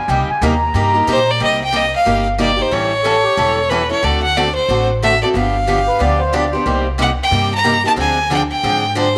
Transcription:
0.08 upright bass C2, steel-string acoustic guitar C3 G3 A#3 D#4 G4, accordion G5
0.29 accordion G#5, muted upright bass stroke
0.41 upright bass D#2, steel-string acoustic guitar C3 G3 A#3 D#4 G4, accordion A#5
0.61 accordion A#5
0.74 upright bass G2, steel-string acoustic guitar C3 G3 A#3 D#4 G4
0.94 steel-string acoustic guitar A#3 D#4 G4
1.07 upright bass A#2, steel-string acoustic guitar C3 G3 A#3 D#4 G4
1.12 violin C5
1.30 violin D5
1.40 upright bass C2, steel-string acoustic guitar C3 G3 A#3 D#4 G4
1.44 violin D#5
1.64 violin G5
1.73 steel-string acoustic guitar C3 G3 A#3 D#4 G4, violin D#5
1.96 violin F5
2.05 upright bass G1, steel-string acoustic guitar C3 G3 A#3 D#4 G4
2.38 steel-string acoustic guitar C3 G3 A#3 D#4 G4, violin D5
2.56 steel-string acoustic guitar A#3 D#4 G4
2.62 violin C5
2.71 upright bass A1, steel-string acoustic guitar E3 G3 C#4 E4 A4, violin C#5
3.03 steel-string acoustic guitar E3 G3 C#4 E4 A4, accordion A4
3.23 accordion G4
3.37 upright bass E1, steel-string acoustic guitar E3 G3 C#4 E4 A4, accordion A4
3.69 steel-string acoustic guitar E3 G3 C#4 E4 A4, violin B4
3.89 steel-string acoustic guitar C#4 E4 A4, violin C#5
4.02 upright bass D2, steel-string acoustic guitar D3 A3 C4 F#4 A4, violin D5
4.23 violin F#5
4.37 steel-string acoustic guitar D3 A3 C4 F#4 A4, violin D5
4.55 violin C5
4.68 upright bass A1, steel-string acoustic guitar D3 A3 C4 F#4 A4
5.03 steel-string acoustic guitar D3 A3 C4 F#4 A4, violin E5
5.23 steel-string acoustic guitar C4 F#4 A4, violin D5
5.34 upright bass G1, steel-string acoustic guitar D3 F3 B3 D4 G4, violin F5
5.67 steel-string acoustic guitar D3 F3 B3 D4 G4, accordion G4
5.88 accordion B4
5.99 upright bass D2, steel-string acoustic guitar D3 F3 B3 D4 G4, accordion D5
6.20 accordion C5
6.33 steel-string acoustic guitar D3 F3 B3 D4 G4, accordion D5
6.52 steel-string acoustic guitar B3 D4 G4, accordion C5
6.66 upright bass C2, steel-string acoustic guitar C3 G3 A#3 D#4 G4
6.98 steel-string acoustic guitar C3 G3 A#3 D#4 G4, violin F#5
7.23 violin G5
7.31 upright bass G2, steel-string acoustic guitar C3 G3 A#3 D#4 G4
7.55 violin A#5
7.64 steel-string acoustic guitar C3 G3 A#3 D#4 G4
7.84 steel-string acoustic guitar A#3 D#4 G4, violin A5
7.96 upright bass D2, steel-string acoustic guitar D3 F3 C4 D4 G#4
8.01 violin G#5
8.30 steel-string acoustic guitar D3 F3 C4 D4 G#4, violin G5
8.51 violin G5
8.63 upright bass G#2, steel-string acoustic guitar D3 F3 C4 D4 G#4
8.95 steel-string acoustic guitar D3 F3 C4 D4 G#4, violin C5

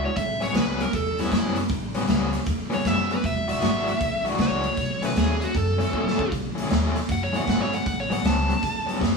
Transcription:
0.05 lead electric guitar C#5
0.16 upright bass A1, lead electric guitar E5, kick, closed hi-hat
0.41 overdriven electric guitar A2 G3 B3 C#4, lead electric guitar C#5, closed hi-hat
0.54 upright bass C#2, overdriven electric guitar A2 G3 B3 C#4, lead electric guitar B4, snare, closed hi-hat
0.80 lead electric guitar A#4, closed hi-hat
0.93 upright bass E2, lead electric guitar A4, kick, closed hi-hat
1.18 overdriven electric guitar A2 G3 B3 C#4, lead electric guitar E4, closed hi-hat
1.32 upright bass F#2, overdriven electric guitar A2 G3 B3 C#4, kick, snare, closed hi-hat
1.56 closed hi-hat
1.69 upright bass A1, kick, closed hi-hat
1.94 overdriven electric guitar A2 G3 B3 C#4, closed hi-hat
2.08 upright bass C#2, overdriven electric guitar A2 G3 B3 C#4, snare, closed hi-hat
2.33 closed hi-hat
2.46 upright bass E2, kick, snare, closed hi-hat
2.70 overdriven electric guitar A2 G3 B3 C#4, closed hi-hat
2.74 lead electric guitar C#5
2.84 upright bass F#2, overdriven electric guitar A2 G3 B3 C#4, lead electric guitar E5, kick, snare, closed hi-hat
3.11 lead electric guitar B4, closed hi-hat
3.24 upright bass E1, lead electric guitar E5, kick, closed hi-hat
3.48 overdriven electric guitar E3 G#3 D4 F#4, lead electric guitar E5, closed hi-hat
3.62 upright bass G#1, overdriven electric guitar E3 G#3 D4 F#4, snare, closed hi-hat
3.87 closed hi-hat
4.01 upright bass B1, kick, closed hi-hat
4.25 overdriven electric guitar E3 G#3 D4 F#4, closed hi-hat
4.39 upright bass C#2, overdriven electric guitar E3 G#3 D4 F#4, lead electric guitar C#5, kick, snare, closed hi-hat
4.63 closed hi-hat
4.77 upright bass B1, kick, closed hi-hat
5.02 overdriven electric guitar B2 D#3 A3 C#4, lead electric guitar B4, closed hi-hat
5.15 upright bass D#2, overdriven electric guitar B2 D#3 A3 C#4, lead electric guitar G#4, snare, closed hi-hat
5.42 lead electric guitar F#4, closed hi-hat
5.55 upright bass F#2, lead electric guitar A4, kick, closed hi-hat
5.78 overdriven electric guitar B2 D#3 A3 C#4, closed hi-hat
5.92 upright bass G#2, overdriven electric guitar B2 D#3 A3 C#4, kick
6.08 snare
6.19 kick
6.32 upright bass B1, kick, closed hi-hat
6.55 overdriven electric guitar B2 D#3 A3 C#4, closed hi-hat
6.69 upright bass D#2, overdriven electric guitar B2 D#3 A3 C#4, snare, closed hi-hat
6.96 closed hi-hat
7.09 upright bass F#2, lead electric guitar F#5, kick, snare, closed hi-hat
7.24 lead electric guitar C#5
7.33 overdriven electric guitar B2 D#3 A3 C#4, lead electric guitar F#5, closed hi-hat
7.45 upright bass G#1, overdriven electric guitar B2 D#3 A3 C#4, kick, snare, closed hi-hat
7.50 lead electric guitar F#5
7.62 lead electric guitar C#5
7.73 lead electric guitar F#5, closed hi-hat
7.86 upright bass A1, lead electric guitar F#5, kick, closed hi-hat
8.00 lead electric guitar C#5
8.10 overdriven electric guitar A2 G3 B3 C#4, lead electric guitar F#5, closed hi-hat
8.23 upright bass C#2, overdriven electric guitar A2 G3 B3 C#4, lead electric guitar A5, snare, closed hi-hat
8.50 closed hi-hat
8.63 upright bass E2, kick, closed hi-hat
8.86 overdriven electric guitar A2 G3 B3 C#4, closed hi-hat
8.99 upright bass F#2, overdriven electric guitar A2 G3 B3 C#4, kick, closed hi-hat
9.03 snare

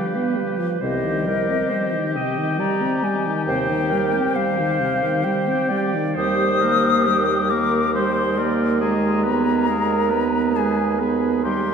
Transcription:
Already playing: french horn G3, oboe G4, clarinet B4, flute F5
0.15 french horn B3
0.37 french horn G3
0.59 french horn F3
0.81 bassoon C2, french horn C3, oboe G4, clarinet C5, flute D#5
1.04 french horn D#3
1.26 french horn G3, clarinet A#4
1.50 french horn C4
1.69 french horn G3, clarinet C5
1.94 french horn D#3
2.15 french horn C3, clarinet D#5, flute G5
2.38 french horn D#3
2.59 french horn G3, clarinet D5, flute A#5
2.82 french horn C4
3.04 french horn G3, flute G#5
3.26 french horn D#3
3.46 bassoon D#2, french horn C3, clarinet C5, flute G5
3.70 french horn D#3
3.90 french horn G3, clarinet A#4
4.14 french horn C4
4.34 french horn G3, clarinet C5, flute F5
4.59 french horn D#3
4.81 french horn C3
5.03 french horn D#3
5.22 french horn G3, clarinet C5, flute G5
5.48 french horn C4
5.68 french horn G3, clarinet D5
5.95 french horn D#3
6.15 bassoon D#2, french horn G3, oboe G4, clarinet C5, flute D#6
6.61 french horn A#3, oboe A#4
7.04 french horn G3, oboe G4, clarinet A#4
7.50 french horn A#3, clarinet A#4, oboe A#4, flute D6
7.94 french horn G3, oboe G4, clarinet C5, flute C6
8.37 french horn A#3, oboe A#4, clarinet D5
8.81 french horn G#3, oboe G#4, clarinet D#5, flute A#5
9.23 french horn B3, clarinet G#4, oboe B4
9.68 french horn G#3, oboe G#4, clarinet A#4
10.10 french horn B3, oboe B4
10.55 french horn G#3, oboe G#4, clarinet B4, flute G#5
10.99 french horn B3, clarinet G#4, oboe B4
11.44 bassoon D#2, french horn G3, oboe G4, clarinet A#4, flute C6

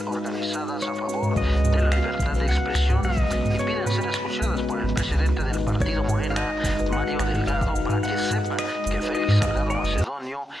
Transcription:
Already playing: analog synth pad G#2 G#3 B4 F5, pedal steel guitar B4
0.09 tine electric piano G#3 D#4 F#4, cabasa
0.14 tine electric piano B4
0.26 cabasa
0.53 cabasa
0.68 cabasa
0.81 pedal steel guitar C#5, cabasa
0.95 cabasa
1.07 tine electric piano G#3 C#4 F#4 B4, cabasa
1.23 mid tom, cabasa
1.34 analog synth bass C#2, analog synth pad C#3 G#3 B3 F#4, tine electric piano G#3 C#4 F#4, pedal steel guitar D#5, kick, cabasa
1.38 tine electric piano B4
1.64 mid tom, cabasa
1.79 cabasa
1.92 pedal steel guitar F5, finger snap, cabasa
2.19 analog synth bass B1, kick, cabasa
2.31 tine electric piano G#3 C#4 F#4, cabasa
2.36 tine electric piano B4
2.47 analog synth bass C#2, pedal steel guitar F#5, cabasa
2.75 analog synth bass C#2, finger snap, cabasa
2.89 mid tom, cabasa
3.03 analog synth bass B1, pedal steel guitar D#5, cabasa
3.17 kick, cabasa
3.28 analog synth bass B1, tine electric piano G#3 C#4 F#4, cabasa
3.33 tine electric piano B4
3.45 mid tom, cabasa
3.59 pedal steel guitar C#5, cabasa
3.86 pedal steel guitar B4, mid tom, cabasa
4.01 cabasa
4.14 finger snap, cabasa
4.42 analog synth bass B1, cabasa
4.53 tine electric piano G#3 C#4 F#4, cabasa
4.58 tine electric piano B4
4.70 cabasa
4.84 analog synth bass G#1
4.97 analog synth bass G#1, finger snap, kick, cabasa
5.11 analog synth bass C#2, cabasa
5.26 cabasa
5.39 analog synth bass G#1, cabasa
5.50 tine electric piano G#3 D#4 F#4, analog synth pad G#3 D#4 F#4 B4, cabasa
5.55 tine electric piano B4
5.67 mid tom, cabasa
5.80 analog synth bass G#1, pedal steel guitar C#5, kick, cabasa
6.08 mid tom, cabasa
6.23 cabasa
6.30 pedal steel guitar F5
6.36 pedal steel guitar D#5, finger snap, cabasa
6.64 analog synth bass F#1, kick, cabasa
6.76 tine electric piano G#3 D#4 F#4, cabasa
6.80 tine electric piano B4
6.92 analog synth bass G#1, pedal steel guitar F#5, cabasa
7.19 analog synth bass G#1, finger snap, cabasa
7.34 mid tom, cabasa
7.47 analog synth bass F#1, pedal steel guitar F5, cabasa
7.61 kick, cabasa
7.73 analog synth bass F#1, tine electric piano G#3 D#4 F#4, cabasa
7.77 tine electric piano B4
7.89 mid tom, cabasa
8.03 pedal steel guitar F#5, cabasa
8.18 cabasa
8.31 mid tom, cabasa
8.46 cabasa
8.59 pedal steel guitar D#5, finger snap, cabasa
8.86 analog synth bass F#1, cabasa
8.98 tine electric piano G#3 D#4 F#4, cabasa
9.03 tine electric piano B4
9.15 pedal steel guitar D#5, cabasa
9.28 analog synth bass G#2
9.42 finger snap, kick, cabasa
9.56 analog synth bass G#1, cabasa
9.70 pedal steel guitar D#5, cabasa
9.84 analog synth bass F#1, cabasa
9.95 analog synth bass G#2, tine electric piano G#3 C#4 F#4, cabasa
9.99 tine electric piano B4

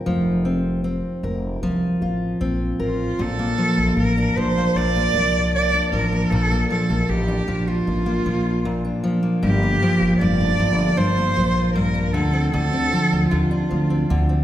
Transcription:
Already playing: steel-string acoustic guitar C4 F4 A#4
0.06 upright bass F1, steel-string acoustic guitar F3
0.45 steel-string acoustic guitar C4
0.84 steel-string acoustic guitar C4
1.23 upright bass F1, steel-string acoustic guitar A#4
1.63 upright bass C2, steel-string acoustic guitar F3
2.02 upright bass A1, steel-string acoustic guitar F4
2.41 upright bass A#1, steel-string acoustic guitar C4
2.80 upright bass A1, cello F4, steel-string acoustic guitar A#4
3.19 upright bass A#1, steel-string acoustic guitar A#2, cello A4
3.39 steel-string acoustic guitar A#3
3.58 steel-string acoustic guitar F3
3.78 upright bass A#1
3.97 upright bass A1, cello A#4
4.18 steel-string acoustic guitar D4
4.36 upright bass A#1, steel-string acoustic guitar F3, cello C5
4.58 steel-string acoustic guitar A#3
4.75 upright bass A#1, steel-string acoustic guitar A#2, cello D5
4.96 steel-string acoustic guitar A#3
5.14 upright bass C2, steel-string acoustic guitar F3
5.55 cello D5
5.74 steel-string acoustic guitar D4
5.92 upright bass A1, steel-string acoustic guitar F3, cello A#4
6.13 steel-string acoustic guitar A#3
6.31 upright bass A#1, steel-string acoustic guitar A#2, cello A4
6.51 steel-string acoustic guitar A#3
6.70 steel-string acoustic guitar F3, cello A4
6.90 upright bass A#1
7.09 upright bass A1, cello G4
7.28 steel-string acoustic guitar D4
7.48 upright bass A#1, steel-string acoustic guitar F3
7.68 steel-string acoustic guitar A#3, cello F4
7.87 upright bass A1
8.06 steel-string acoustic guitar A#3
8.26 upright bass A#1, steel-string acoustic guitar F3
8.65 steel-string acoustic guitar A#2
8.85 steel-string acoustic guitar D4
9.04 steel-string acoustic guitar F3
9.23 steel-string acoustic guitar A#3
9.43 upright bass G1, steel-string acoustic guitar G2, cello G4
9.63 steel-string acoustic guitar A#3
9.82 steel-string acoustic guitar F3
10.01 upright bass G1
10.20 upright bass F1, steel-string acoustic guitar G2, cello D5
10.41 steel-string acoustic guitar D4
10.60 upright bass G1, steel-string acoustic guitar F3
10.79 steel-string acoustic guitar A#3
10.97 upright bass G1, steel-string acoustic guitar G2, cello C5
11.18 steel-string acoustic guitar A#3
11.36 upright bass A#1, steel-string acoustic guitar F3
11.75 steel-string acoustic guitar G2, cello A#4
11.95 steel-string acoustic guitar D4
12.13 upright bass D2, steel-string acoustic guitar D3, cello A4
12.33 steel-string acoustic guitar C4
12.52 upright bass D2, steel-string acoustic guitar D3, cello A4
12.73 steel-string acoustic guitar C4
12.93 steel-string acoustic guitar F3
13.13 upright bass D2
13.31 upright bass D#2, steel-string acoustic guitar D3, cello F4
13.51 steel-string acoustic guitar D4
13.71 upright bass D2, steel-string acoustic guitar F3
13.90 steel-string acoustic guitar C4
14.10 upright bass D2, steel-string acoustic guitar D3
14.29 steel-string acoustic guitar C4

